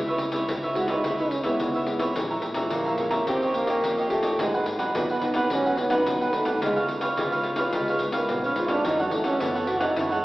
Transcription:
Already playing: C#2 C#3 G#3 B3 E4
0.07 B4 C#5 E5, pandeiro
0.18 C#3, muted cavaquinho stroke, pandeiro
0.32 G#3 B3 E4 B4 C#5 E5, pandeiro
0.48 C#2 G#2 E4 B4 C#5 E5, pandeiro
0.63 B4 C#5 E5, pandeiro
0.75 G#3 B3 E4 F#4 B4 C#5 E5, pandeiro
0.88 D#4 B4 C#5 E5, pandeiro
1.04 C#2 C#3 G#3 B3 E4 B4 C#5 E5, pandeiro
1.19 D#4 B4 C#5 E5, pandeiro
1.31 C#4, muted cavaquinho stroke, pandeiro
1.44 G#3 B3 E4 B4 C#5 E5, pandeiro
1.60 C#2 G#2, pandeiro
1.74 B4 C#5 E5, pandeiro
1.87 G#3 B3 E4, pandeiro
1.99 B4 C#5 E5, pandeiro
2.16 A#1 A#2 E3 G#3 C#4 G#4 C#5 E5 A#5, pandeiro
2.31 C#5 E5 A#5, pandeiro
2.42 A#2, muted cavaquinho stroke, pandeiro
2.54 E3 G#3 C#4 C#5 E5 A#5, pandeiro
2.70 A#1 A#2 A#3 G#4 C#5 E5 A#5, pandeiro
2.86 C#5 E5 A#5, pandeiro
2.98 E3 G#3 C#4 G#4 C#5 E5 A#5, pandeiro
3.11 C#5 E5 A#5, pandeiro
3.27 D#2 D#3 A#3 C4 C#4 D#4 G4 C#5 D#5, pandeiro
3.42 G4 C#5 D#5, pandeiro
3.54 A#3, muted cavaquinho stroke, pandeiro
3.67 A#3 C#4 G4 C#5 D#5, pandeiro
3.83 A#1 A#2, pandeiro
3.98 G4 C#5 D#5, pandeiro
4.10 A3 A#3 C#4 G4, pandeiro
4.23 G4 C#5 D#5, pandeiro
4.39 G#1 G#2 F#3 G#3 B3 D#4 F#4 G#4 B4 F#5, pandeiro
4.54 G#4 B4 F#5, pandeiro
4.66 G#2, muted cavaquinho stroke, pandeiro
4.79 F#3 B3 D#4 G#4 B4 F#5, pandeiro
4.95 G#1 D#3 B3 F#4 G#4 B4 F#5, pandeiro
5.09 G#4 B4 F#5, pandeiro
5.21 F#3 B3 D#4 F#4 G#4 B4 F#5, pandeiro
5.34 G#4 B4 F#5, pandeiro
5.50 G#1 G#2 F#3 B3 C#4 D#4 F#4 G#4 B4 F#5, pandeiro
5.66 G#4 B4 F#5, pandeiro
5.77 B3, muted cavaquinho stroke, pandeiro
5.90 F#3 B3 D#4 G#4 B4 F#5, pandeiro
6.06 C2 D#3, pandeiro
6.21 G#4 B4 F#5, pandeiro
6.33 F#3 A3 B3 D#4, pandeiro
6.45 G#4 B4 F#5, pandeiro
6.61 C#2 C#3 G#3 B3 F4 B4 C#5 F5, pandeiro
6.76 B4 C#5 F5, pandeiro
6.88 C#3, muted cavaquinho stroke, pandeiro
7.01 B4 C#5 F5, pandeiro
7.17 C#2 G#2 G#3 B3 F4 B4 C#5 F5, pandeiro
7.32 B4 C#5 F5, pandeiro
7.43 F4 B4 C#5 F5, pandeiro
7.56 G#3 B3 F4 B4 C#5 F5, pandeiro
7.73 C#2 C#3 G#3 F4 B4 C#5 F5, pandeiro
7.88 B4 C#5 F5, pandeiro
7.99 G#3 B3 F4, muted cavaquinho stroke, pandeiro
8.12 A#3 B4 C#5 F5, pandeiro
8.29 B1 G#2 B3, pandeiro
8.44 C#4 B4 C#5 F5, pandeiro
8.56 G#1 G#3 B3 F4, pandeiro
8.68 D4 B4 C#5 F5, pandeiro
8.84 F#2 E3 A3 C#4 D#4 E4 A4 C#5 F#5, pandeiro
8.99 F#3 A4 C#5 F#5, pandeiro
9.11 E3 F#3 A3 C#4, muted cavaquinho stroke, pandeiro
9.24 C#4 A4 C#5 F#5, pandeiro
9.40 F#2 C#3 E3 A3 B3 C#4 E4 A4 C#5 F#5, pandeiro
9.55 A4 C#5 F#5, pandeiro
9.67 E4 F#4 A4 C#5 F#5, pandeiro
9.80 E3 A3 C#4 D#4 A4 C#5 F#5, pandeiro
9.96 F#2 E4 A4 C#5 F#5, pandeiro
10.11 G#3 A4 C#5 F#5, pandeiro

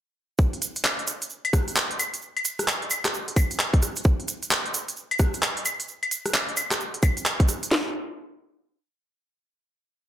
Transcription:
0.38 kick, shaker
0.53 closed hi-hat
0.62 closed hi-hat, shaker
0.76 closed hi-hat, shaker
0.84 clap, shaker
0.99 closed hi-hat
1.07 closed hi-hat, shaker
1.22 closed hi-hat, shaker
1.30 shaker
1.45 closed hi-hat, claves
1.53 kick, cross-stick, closed hi-hat, shaker
1.68 closed hi-hat, shaker
1.76 clap, shaker
1.91 closed hi-hat
1.99 closed hi-hat, claves, shaker
2.14 closed hi-hat, shaker
2.22 shaker
2.37 closed hi-hat, claves
2.45 closed hi-hat, shaker
2.59 cross-stick, closed hi-hat, shaker
2.68 clap, shaker
2.82 closed hi-hat
2.90 closed hi-hat, claves, shaker
3.04 cross-stick, clap, closed hi-hat, shaker
3.14 shaker
3.28 closed hi-hat
3.36 kick, closed hi-hat, claves, shaker
3.51 closed hi-hat, shaker
3.59 clap, shaker
3.74 kick, closed hi-hat
3.82 cross-stick, closed hi-hat, shaker
3.96 closed hi-hat, shaker
4.04 kick, shaker
4.20 closed hi-hat
4.28 closed hi-hat, shaker
4.43 closed hi-hat, shaker
4.51 clap, shaker
4.66 closed hi-hat
4.74 closed hi-hat, shaker
4.88 closed hi-hat, shaker
4.97 shaker
5.11 closed hi-hat, claves
5.19 kick, cross-stick, closed hi-hat, shaker
5.34 closed hi-hat, shaker
5.43 clap, shaker
5.57 closed hi-hat
5.65 closed hi-hat, claves, shaker
5.80 closed hi-hat, shaker
5.88 shaker
6.03 closed hi-hat, claves
6.11 closed hi-hat, shaker
6.26 cross-stick, closed hi-hat, shaker
6.34 clap, shaker
6.49 closed hi-hat
6.57 closed hi-hat, claves, shaker
6.71 cross-stick, clap, closed hi-hat, shaker
6.80 shaker
6.94 closed hi-hat
7.03 kick, closed hi-hat, claves, shaker
7.17 closed hi-hat, shaker
7.25 clap, shaker
7.40 kick, closed hi-hat
7.48 cross-stick, closed hi-hat, shaker
7.63 closed hi-hat, shaker
7.71 snare

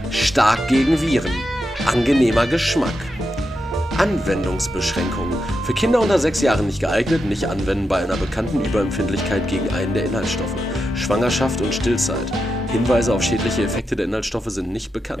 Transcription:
Already playing: E5
0.04 C3 A3 A#4 D5, closed hi-hat
0.13 E4 G4 A#4 D5
0.21 G1 G2 D3, kick, closed hi-hat
0.57 B1 F4 A4 B4 D5 F5, closed hi-hat
0.74 C2 G2 E3 D5, snare, closed hi-hat
1.08 G2 E3 F4 A4 B4 D5, closed hi-hat
1.26 D2 G2 D3 B4, kick, closed hi-hat
1.62 F4 A4 B4 D5, closed hi-hat
1.76 C#5 D5, snare, closed hi-hat
1.80 C2 G2 E3
2.13 G2 E3 B4 D#5 E5, closed hi-hat
2.23 F4 A4 B4 D5
2.32 G1 G2 D3 D5, kick, closed hi-hat
2.66 F4 A4 B4 E5, closed hi-hat
2.84 B1 G2 E3, snare, closed hi-hat
3.19 G2 E3 F4 A4 B4 D#5 F5, closed hi-hat
3.37 D2 G2 D3, kick, snare, closed hi-hat
3.58 A#4
3.72 F4 A4 B4 D5, closed hi-hat
3.91 D2 G2 E3, kick, snare, closed hi-hat
4.10 D#5
4.25 G2 E3 B4 D5, closed hi-hat
4.35 F4 A4 B4 D5
4.44 C2 C3 G3 A#4, kick, closed hi-hat
4.77 E2 E4 G4 A#4 D5, closed hi-hat
4.96 F2 C3 A3 D#4 G4 C5, snare, closed hi-hat
5.30 C3 A3 E4 G4 A#4 D5, closed hi-hat
5.48 G2 C3 G3 C5, kick, snare, closed hi-hat
5.83 E4 G4 A#4 D5, closed hi-hat
6.01 F2 C3 A3, snare, closed hi-hat
6.35 C3 A3 A#4 D5, closed hi-hat
6.45 E4 G4 A#4 D5
6.54 G1 G2 D3, kick, closed hi-hat
6.87 F4 A4 B4 D5, closed hi-hat
7.06 B1 G2 E3, snare, closed hi-hat
7.41 G2 E3 F4 A4 B4 F5, closed hi-hat
7.59 D2 G2 D3, kick, snare, closed hi-hat
7.93 F4 A4 B4 F5, closed hi-hat
8.12 D2 G2 E3, kick, snare, closed hi-hat
8.45 G2 E3 B4 D5, closed hi-hat
8.55 F4 A4 B4 D5
8.65 C2 C3 G3, kick, closed hi-hat
8.97 E2 E4 G4 A#4 D5, closed hi-hat
9.16 F2 C3 A3 D5, snare, closed hi-hat
9.20 D#5
9.51 C3 A3 E4 G4 A#4 D5, closed hi-hat
9.69 G2 C3 G3 C5, kick, snare, closed hi-hat
9.90 D#5
10.03 E4 G4 A#4 C5, closed hi-hat
10.22 F2 C3 A3 A#4, snare, closed hi-hat
10.41 C5
10.57 C3 A3 A#4 E5, closed hi-hat
10.66 E4 G4 A#4 D5
10.74 C2 C3 G3, kick, closed hi-hat
11.09 E4 G4 A#4 E5, closed hi-hat
11.28 E2 C3 A3, snare, closed hi-hat
11.62 C3 A3 E4 G4 A#4 D5, closed hi-hat
11.80 G2 C3 G3, kick, closed hi-hat
12.14 E4 G4 A#4 C5, closed hi-hat
12.31 G2 C3 A3 F#5, kick, snare, closed hi-hat
12.36 G5
12.67 C3 A3 A#4 E5 A5, closed hi-hat
12.75 E4 G4 A#4 D5
12.85 C2 C3 G3 G5, kick, closed hi-hat
13.06 E5
13.19 E2 E4 G4 A#4 D5 G5, closed hi-hat
13.38 F2 C3 A3 E5, snare, closed hi-hat
13.58 D5
13.72 C3 A3 E4 G4 A#4 C5 E5, closed hi-hat

